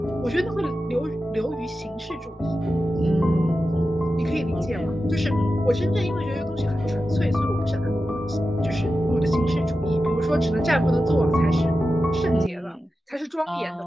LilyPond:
<<
  \new Staff \with { instrumentName = "Grand piano" } { \time 2/4 \key a \major \tempo 4 = 58 << { r8 cis'''8 r4 | \key e \phrygian r8. c'''8 r8. | r8. b''8 r8. | r8. d'''8 r8. |
r8. c'''8 r8. | \key a \major r8. cis'''8 r8. | } \\ { e''16 a'8 a'16 e''16 a''16 e''16 cis'''16 | e''16 a'16 e,8 e''16 a'16 c'''16 e''16 | e''16 b'16 gis,8 e''16 b'16 b''16 e''16 | e''16 b'16 gis,8 e''16 b'16 d'''16 e''16 |
e''16 a'16 e,8 e''16 a'16 c'''16 e''16 | e''16 a'16 e,8 e''16 a'16 cis'''16 e''16 | } >> }
  \new Staff \with { instrumentName = "Grand piano" } { \clef bass \time 2/4 \key a \major a,,2 | \key e \phrygian a,,16 e,16 d,16 e,8 e,8 e,16 | gis,,16 gis,16 f,16 gis,8 gis,8 gis,16 | gis,,16 gis,16 f,16 gis,8 gis,8 gis,16 |
a,,16 e,16 d,16 e,8 e,8 e,16 | \key a \major a,,16 e,16 d,16 e,8 e,8 e,16 | }
>>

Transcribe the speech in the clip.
我觉得会流流于形式主义。嗯嗯，你可以理解吗？就是我真正因为觉得这个东西很纯粹，所以我不想它流入，就是我的形式主义。比如说，只能站不能坐才是圣洁的，才是庄严的。